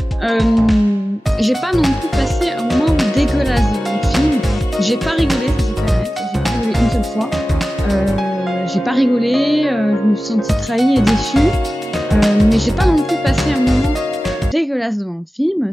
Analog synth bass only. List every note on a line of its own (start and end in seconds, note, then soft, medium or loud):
0.40 0.47 A#1 soft
0.58 0.67 A#1 medium
1.27 1.41 G#1 loud
1.73 1.82 A#1 medium
1.85 1.99 G#1 medium
2.13 2.27 G#2 medium
2.71 2.78 D#2 medium
2.88 2.97 D#2 medium
3.29 3.43 C#2 medium
3.46 3.56 F#1 loud
3.57 3.72 G#1 loud
4.04 4.13 G#1 medium
4.15 4.29 C#2 medium
4.44 4.58 G#2 loud
5.02 5.09 G#1 soft
5.19 5.28 G#1 medium
5.30 5.37 G#1 medium
5.48 5.57 G#1 medium
5.77 5.86 G#1 medium
5.88 6.03 A#1 loud
6.35 6.44 C#2 loud
6.46 6.60 A#1 loud
6.75 6.89 A#2 loud
7.33 7.39 D#2 soft
7.50 7.59 D#2 loud
7.90 8.05 C#2 medium
8.08 8.17 G#1 loud
10.50 10.64 G#1 loud
10.96 11.06 A#1 medium
11.08 11.22 G#1 loud
11.36 11.51 G#2 loud
11.94 12.01 D#2 soft
12.11 12.21 D#2 medium
12.52 12.66 C#2 medium
12.69 12.79 F#1 loud
12.81 12.95 G#1 loud
13.27 13.36 G#1 medium
13.38 13.53 C#2 loud
13.67 13.81 G#2 loud
14.25 14.32 G#1 medium
14.42 14.52 G#1 medium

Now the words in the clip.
Euh, j'ai pas non plus passé un moment dégueulasse devant le film. J'ai pas rigolé, ça c'est clair et net. J'ai pas rigolé une seule fois. Euh, j'ai pas rigolé. Euh, je me suis sentie trahie et déçue. Euh, mais j'ai pas non plus passé un moment dégueulasse devant le film.